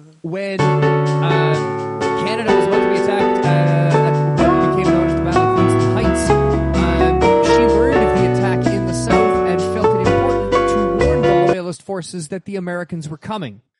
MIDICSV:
0, 0, Header, 1, 5, 480
1, 0, Start_track
1, 0, Key_signature, 2, "major"
1, 0, Tempo, 472813
1, 598, Time_signature, 4, 2, 24, 8
1, 11710, End_track
2, 0, Start_track
2, 0, Title_t, "Hollow-body jazz guitar"
2, 0, Program_c, 0, 26
2, 4002, Note_on_c, 0, 69, 73
2, 4473, Note_off_c, 0, 69, 0
2, 4477, Note_on_c, 0, 66, 78
2, 4953, Note_off_c, 0, 66, 0
2, 4958, Note_on_c, 0, 64, 77
2, 5433, Note_off_c, 0, 64, 0
2, 5439, Note_on_c, 0, 66, 78
2, 6390, Note_off_c, 0, 66, 0
2, 6395, Note_on_c, 0, 68, 93
2, 6625, Note_off_c, 0, 68, 0
2, 6633, Note_on_c, 0, 64, 78
2, 7065, Note_off_c, 0, 64, 0
2, 7114, Note_on_c, 0, 66, 74
2, 7345, Note_off_c, 0, 66, 0
2, 7353, Note_on_c, 0, 70, 88
2, 7584, Note_off_c, 0, 70, 0
2, 7605, Note_on_c, 0, 70, 76
2, 8077, Note_off_c, 0, 70, 0
2, 8078, Note_on_c, 0, 66, 71
2, 8739, Note_off_c, 0, 66, 0
2, 8795, Note_on_c, 0, 64, 74
2, 9225, Note_off_c, 0, 64, 0
2, 9265, Note_on_c, 0, 66, 77
2, 9990, Note_on_c, 0, 69, 76
2, 9993, Note_off_c, 0, 66, 0
2, 10218, Note_off_c, 0, 69, 0
2, 10222, Note_on_c, 0, 71, 97
2, 10704, Note_off_c, 0, 71, 0
2, 10713, Note_on_c, 0, 73, 85
2, 11173, Note_off_c, 0, 73, 0
2, 11177, Note_on_c, 0, 71, 89
2, 11651, Note_off_c, 0, 71, 0
2, 11663, Note_on_c, 0, 71, 83
2, 11710, Note_off_c, 0, 71, 0
2, 11710, End_track
3, 0, Start_track
3, 0, Title_t, "Nylon-string guitar"
3, 0, Program_c, 1, 24
3, 598, Note_on_c, 1, 50, 58
3, 598, Note_on_c, 1, 61, 41
3, 600, Note_on_c, 1, 66, 48
3, 606, Note_on_c, 1, 69, 58
3, 739, Note_off_c, 1, 61, 0
3, 739, Note_off_c, 1, 66, 0
3, 743, Note_off_c, 1, 69, 0
3, 832, Note_on_c, 1, 61, 49
3, 836, Note_on_c, 1, 66, 45
3, 838, Note_on_c, 1, 69, 55
3, 1277, Note_off_c, 1, 61, 0
3, 1279, Note_off_c, 1, 66, 0
3, 1280, Note_off_c, 1, 69, 0
3, 1317, Note_on_c, 1, 61, 56
3, 1323, Note_on_c, 1, 66, 58
3, 1326, Note_on_c, 1, 69, 64
3, 1535, Note_off_c, 1, 50, 0
3, 1557, Note_on_c, 1, 45, 59
3, 2000, Note_off_c, 1, 61, 0
3, 2001, Note_off_c, 1, 66, 0
3, 2004, Note_off_c, 1, 69, 0
3, 2038, Note_on_c, 1, 61, 47
3, 2044, Note_on_c, 1, 66, 48
3, 2047, Note_on_c, 1, 69, 50
3, 2362, Note_off_c, 1, 61, 0
3, 2363, Note_off_c, 1, 66, 0
3, 2366, Note_off_c, 1, 69, 0
3, 2494, Note_off_c, 1, 45, 0
3, 2514, Note_on_c, 1, 55, 64
3, 2518, Note_on_c, 1, 59, 52
3, 2523, Note_on_c, 1, 66, 52
3, 2528, Note_on_c, 1, 69, 52
3, 2661, Note_off_c, 1, 59, 0
3, 2662, Note_off_c, 1, 66, 0
3, 2665, Note_off_c, 1, 69, 0
3, 2764, Note_on_c, 1, 59, 51
3, 2767, Note_on_c, 1, 66, 55
3, 2770, Note_on_c, 1, 69, 59
3, 3204, Note_off_c, 1, 59, 0
3, 3204, Note_off_c, 1, 66, 0
3, 3206, Note_off_c, 1, 69, 0
3, 3242, Note_on_c, 1, 59, 53
3, 3247, Note_on_c, 1, 66, 49
3, 3252, Note_on_c, 1, 69, 61
3, 3453, Note_off_c, 1, 55, 0
3, 3489, Note_on_c, 1, 50, 63
3, 3923, Note_off_c, 1, 59, 0
3, 3925, Note_off_c, 1, 66, 0
3, 3928, Note_off_c, 1, 69, 0
3, 3964, Note_on_c, 1, 59, 44
3, 3971, Note_on_c, 1, 66, 42
3, 3977, Note_on_c, 1, 69, 46
3, 4421, Note_off_c, 1, 50, 0
3, 4423, Note_off_c, 1, 59, 0
3, 4427, Note_off_c, 1, 66, 0
3, 4429, Note_off_c, 1, 69, 0
3, 4445, Note_on_c, 1, 50, 46
3, 4449, Note_on_c, 1, 54, 50
3, 4451, Note_on_c, 1, 59, 50
3, 4456, Note_on_c, 1, 64, 56
3, 4753, Note_off_c, 1, 54, 0
3, 4755, Note_off_c, 1, 59, 0
3, 4758, Note_off_c, 1, 64, 0
3, 4923, Note_on_c, 1, 54, 46
3, 4927, Note_on_c, 1, 59, 47
3, 4932, Note_on_c, 1, 64, 50
3, 5380, Note_off_c, 1, 50, 0
3, 5411, Note_on_c, 1, 45, 49
3, 5604, Note_off_c, 1, 54, 0
3, 5606, Note_off_c, 1, 59, 0
3, 5608, Note_off_c, 1, 64, 0
3, 5649, Note_on_c, 1, 54, 52
3, 5656, Note_on_c, 1, 59, 60
3, 5660, Note_on_c, 1, 64, 64
3, 6087, Note_off_c, 1, 54, 0
3, 6089, Note_off_c, 1, 59, 0
3, 6092, Note_off_c, 1, 64, 0
3, 6126, Note_on_c, 1, 54, 52
3, 6132, Note_on_c, 1, 59, 60
3, 6137, Note_on_c, 1, 64, 63
3, 6342, Note_off_c, 1, 45, 0
3, 6363, Note_on_c, 1, 49, 50
3, 6805, Note_off_c, 1, 54, 0
3, 6808, Note_off_c, 1, 59, 0
3, 6811, Note_off_c, 1, 64, 0
3, 6839, Note_on_c, 1, 54, 44
3, 6843, Note_on_c, 1, 59, 54
3, 6847, Note_on_c, 1, 64, 54
3, 7163, Note_off_c, 1, 54, 0
3, 7165, Note_off_c, 1, 59, 0
3, 7165, Note_off_c, 1, 64, 0
3, 7298, Note_off_c, 1, 49, 0
3, 7321, Note_on_c, 1, 54, 50
3, 7322, Note_on_c, 1, 62, 51
3, 7324, Note_on_c, 1, 64, 48
3, 7332, Note_on_c, 1, 70, 57
3, 7522, Note_off_c, 1, 62, 0
3, 7525, Note_off_c, 1, 64, 0
3, 7527, Note_off_c, 1, 70, 0
3, 7560, Note_on_c, 1, 62, 53
3, 7564, Note_on_c, 1, 64, 57
3, 7570, Note_on_c, 1, 70, 67
3, 8002, Note_off_c, 1, 62, 0
3, 8005, Note_off_c, 1, 64, 0
3, 8006, Note_off_c, 1, 70, 0
3, 8040, Note_on_c, 1, 62, 60
3, 8046, Note_on_c, 1, 69, 55
3, 8048, Note_on_c, 1, 73, 61
3, 8257, Note_off_c, 1, 54, 0
3, 8275, Note_on_c, 1, 59, 51
3, 8722, Note_off_c, 1, 62, 0
3, 8724, Note_off_c, 1, 69, 0
3, 8726, Note_off_c, 1, 73, 0
3, 9214, Note_off_c, 1, 59, 0
3, 9234, Note_on_c, 1, 54, 52
3, 9239, Note_on_c, 1, 62, 55
3, 9242, Note_on_c, 1, 73, 55
3, 9244, Note_on_c, 1, 69, 47
3, 10160, Note_off_c, 1, 62, 0
3, 10160, Note_off_c, 1, 69, 0
3, 10162, Note_off_c, 1, 73, 0
3, 10173, Note_off_c, 1, 54, 0
3, 10202, Note_on_c, 1, 55, 49
3, 10208, Note_on_c, 1, 61, 56
3, 10210, Note_on_c, 1, 65, 46
3, 10215, Note_on_c, 1, 71, 54
3, 10511, Note_off_c, 1, 61, 0
3, 10514, Note_off_c, 1, 65, 0
3, 10515, Note_off_c, 1, 71, 0
3, 10676, Note_on_c, 1, 61, 50
3, 10681, Note_on_c, 1, 65, 48
3, 10684, Note_on_c, 1, 71, 56
3, 11136, Note_off_c, 1, 55, 0
3, 11150, Note_on_c, 1, 50, 49
3, 11358, Note_off_c, 1, 61, 0
3, 11361, Note_off_c, 1, 65, 0
3, 11362, Note_off_c, 1, 71, 0
3, 11399, Note_on_c, 1, 61, 58
3, 11403, Note_on_c, 1, 65, 55
3, 11410, Note_on_c, 1, 71, 61
3, 11710, Note_off_c, 1, 50, 0
3, 11710, Note_off_c, 1, 61, 0
3, 11710, Note_off_c, 1, 65, 0
3, 11710, Note_off_c, 1, 71, 0
3, 11710, End_track
4, 0, Start_track
4, 0, Title_t, "Upright bass"
4, 0, Program_c, 2, 32
4, 4444, Note_on_c, 2, 38, 81
4, 5362, Note_off_c, 2, 38, 0
4, 5397, Note_on_c, 2, 33, 83
4, 5511, Note_off_c, 2, 33, 0
4, 5641, Note_on_c, 2, 33, 74
4, 6121, Note_off_c, 2, 33, 0
4, 6121, Note_on_c, 2, 38, 76
4, 6344, Note_off_c, 2, 38, 0
4, 6356, Note_on_c, 2, 37, 84
4, 7278, Note_off_c, 2, 37, 0
4, 7319, Note_on_c, 2, 42, 83
4, 7432, Note_off_c, 2, 42, 0
4, 7559, Note_on_c, 2, 37, 74
4, 8007, Note_off_c, 2, 37, 0
4, 8042, Note_on_c, 2, 37, 71
4, 8265, Note_off_c, 2, 37, 0
4, 8285, Note_on_c, 2, 35, 78
4, 9202, Note_off_c, 2, 35, 0
4, 9238, Note_on_c, 2, 42, 88
4, 9351, Note_off_c, 2, 42, 0
4, 9478, Note_on_c, 2, 42, 73
4, 9959, Note_on_c, 2, 35, 63
4, 9975, Note_off_c, 2, 42, 0
4, 10183, Note_off_c, 2, 35, 0
4, 10192, Note_on_c, 2, 31, 81
4, 11114, Note_off_c, 2, 31, 0
4, 11163, Note_on_c, 2, 38, 87
4, 11272, Note_off_c, 2, 38, 0
4, 11406, Note_on_c, 2, 38, 74
4, 11710, Note_off_c, 2, 38, 0
4, 11710, End_track
5, 0, Start_track
5, 0, Title_t, "Drums"
5, 597, Note_on_c, 9, 82, 58
5, 699, Note_off_c, 9, 82, 0
5, 836, Note_on_c, 9, 82, 24
5, 938, Note_off_c, 9, 82, 0
5, 1080, Note_on_c, 9, 82, 52
5, 1182, Note_off_c, 9, 82, 0
5, 1320, Note_on_c, 9, 82, 19
5, 1421, Note_off_c, 9, 82, 0
5, 1563, Note_on_c, 9, 82, 59
5, 1665, Note_off_c, 9, 82, 0
5, 1807, Note_on_c, 9, 82, 21
5, 1908, Note_off_c, 9, 82, 0
5, 2047, Note_on_c, 9, 82, 54
5, 2149, Note_off_c, 9, 82, 0
5, 2288, Note_on_c, 9, 82, 22
5, 2390, Note_off_c, 9, 82, 0
5, 2519, Note_on_c, 9, 82, 56
5, 2621, Note_off_c, 9, 82, 0
5, 2757, Note_on_c, 9, 82, 24
5, 2859, Note_off_c, 9, 82, 0
5, 2999, Note_on_c, 9, 82, 56
5, 3101, Note_off_c, 9, 82, 0
5, 3239, Note_on_c, 9, 82, 23
5, 3340, Note_off_c, 9, 82, 0
5, 3481, Note_on_c, 9, 82, 58
5, 3583, Note_off_c, 9, 82, 0
5, 3720, Note_on_c, 9, 82, 23
5, 3822, Note_off_c, 9, 82, 0
5, 3962, Note_on_c, 9, 82, 62
5, 4063, Note_off_c, 9, 82, 0
5, 4198, Note_on_c, 9, 82, 24
5, 4300, Note_off_c, 9, 82, 0
5, 4440, Note_on_c, 9, 82, 56
5, 4542, Note_off_c, 9, 82, 0
5, 4677, Note_on_c, 9, 82, 23
5, 4778, Note_off_c, 9, 82, 0
5, 4915, Note_on_c, 9, 82, 54
5, 5016, Note_off_c, 9, 82, 0
5, 5160, Note_on_c, 9, 82, 22
5, 5261, Note_off_c, 9, 82, 0
5, 5403, Note_on_c, 9, 82, 64
5, 5505, Note_off_c, 9, 82, 0
5, 5644, Note_on_c, 9, 82, 23
5, 5746, Note_off_c, 9, 82, 0
5, 5883, Note_on_c, 9, 82, 60
5, 5985, Note_off_c, 9, 82, 0
5, 6127, Note_on_c, 9, 82, 22
5, 6228, Note_off_c, 9, 82, 0
5, 6362, Note_on_c, 9, 82, 59
5, 6464, Note_off_c, 9, 82, 0
5, 6600, Note_on_c, 9, 82, 25
5, 6702, Note_off_c, 9, 82, 0
5, 6846, Note_on_c, 9, 82, 57
5, 6947, Note_off_c, 9, 82, 0
5, 7089, Note_on_c, 9, 82, 21
5, 7191, Note_off_c, 9, 82, 0
5, 7322, Note_on_c, 9, 82, 60
5, 7424, Note_off_c, 9, 82, 0
5, 7567, Note_on_c, 9, 82, 25
5, 7668, Note_off_c, 9, 82, 0
5, 7804, Note_on_c, 9, 82, 55
5, 7905, Note_off_c, 9, 82, 0
5, 8052, Note_on_c, 9, 82, 21
5, 8153, Note_off_c, 9, 82, 0
5, 8285, Note_on_c, 9, 82, 53
5, 8387, Note_off_c, 9, 82, 0
5, 8525, Note_on_c, 9, 82, 24
5, 8627, Note_off_c, 9, 82, 0
5, 8768, Note_on_c, 9, 82, 56
5, 8869, Note_off_c, 9, 82, 0
5, 9008, Note_on_c, 9, 82, 23
5, 9110, Note_off_c, 9, 82, 0
5, 9245, Note_on_c, 9, 82, 58
5, 9346, Note_off_c, 9, 82, 0
5, 9486, Note_on_c, 9, 82, 24
5, 9587, Note_off_c, 9, 82, 0
5, 9733, Note_on_c, 9, 82, 60
5, 9834, Note_off_c, 9, 82, 0
5, 9967, Note_on_c, 9, 82, 22
5, 10068, Note_off_c, 9, 82, 0
5, 10201, Note_on_c, 9, 82, 57
5, 10303, Note_off_c, 9, 82, 0
5, 10448, Note_on_c, 9, 82, 26
5, 10550, Note_off_c, 9, 82, 0
5, 10684, Note_on_c, 9, 82, 59
5, 10785, Note_off_c, 9, 82, 0
5, 10930, Note_on_c, 9, 82, 21
5, 11031, Note_off_c, 9, 82, 0
5, 11167, Note_on_c, 9, 82, 60
5, 11269, Note_off_c, 9, 82, 0
5, 11407, Note_on_c, 9, 82, 24
5, 11509, Note_off_c, 9, 82, 0
5, 11645, Note_on_c, 9, 82, 57
5, 11710, Note_off_c, 9, 82, 0
5, 11710, End_track
0, 0, End_of_file